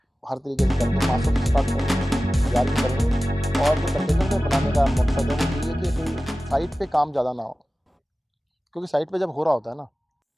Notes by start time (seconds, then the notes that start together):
0.59 F#1 F#3 C#4 E4 G#4 A#4, kick, closed hi-hat
0.70 snare
0.81 A#3, closed hi-hat
0.92 F#3
1.02 E3, snare, clap, closed hi-hat
1.14 A#3
1.24 A#3, kick, closed hi-hat
1.36 snare
1.46 kick, closed hi-hat
1.57 snare
1.68 A#3, closed hi-hat
1.79 snare
1.90 F#3, snare, clap, closed hi-hat
2.01 snare
2.12 A#3, snare, closed hi-hat
2.24 F#2
2.34 F#1, kick, open hi-hat
2.46 snare
2.55 A#3, snare, closed hi-hat
2.67 snare
2.77 A#3, snare, clap, closed hi-hat
2.89 closed hi-hat
2.99 A#3, kick, closed hi-hat
3.11 snare
3.21 closed hi-hat
3.44 closed hi-hat
3.55 snare
3.65 clap, closed hi-hat
3.77 snare
3.88 snare, closed hi-hat
3.98 F#3, snare
4.09 E1 E3 D#4 F#4 G#4, kick, closed hi-hat
4.21 snare
4.31 A#3, closed hi-hat
4.42 E4
4.53 D#3, snare, clap, closed hi-hat
4.64 G#3
4.74 A#3, kick, closed hi-hat
4.86 snare
4.97 kick, closed hi-hat
5.08 snare
5.18 A#3, closed hi-hat
5.30 snare
5.40 E3, snare, clap, closed hi-hat
5.52 snare
5.62 A#3, closed hi-hat
5.74 E2
5.84 E1, kick, open hi-hat
5.96 snare
6.06 A#3, snare, closed hi-hat
6.18 snare
6.28 G#3, snare, clap, closed hi-hat
6.40 closed hi-hat
6.50 A#3, kick, closed hi-hat
6.62 snare
6.72 kick, closed hi-hat
6.84 snare
6.94 snare, closed hi-hat
7.06 E2
7.16 F#1, kick, clap, closed hi-hat
7.27 snare
7.38 snare, closed hi-hat
7.49 G#3, snare